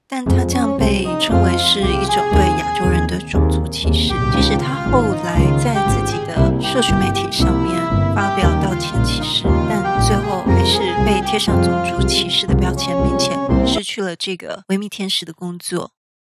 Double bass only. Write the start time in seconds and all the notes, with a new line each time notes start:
0.27 F2
0.79 C2
1.30 F2
1.81 C2
2.32 D#2
2.83 D#2
3.34 D#2
3.84 D#2
4.09 B1
4.34 C#2
4.85 G#1
5.35 C#2
5.86 G#1
6.37 C2
6.89 G1
7.39 C2
7.91 G1
8.42 D#2
8.93 A#1
9.45 D#2
9.96 A#1
10.46 F2
10.97 C2
11.48 F2
11.98 C2
12.49 C2
12.99 C2
13.50 C2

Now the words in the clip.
但他这样被称为是一种对亚洲人的种族歧视，即使他后来在自己的社群媒体上面发表道歉启事，但最后还是被贴上种族歧视的标签，并且失去了这个维密天使的工作。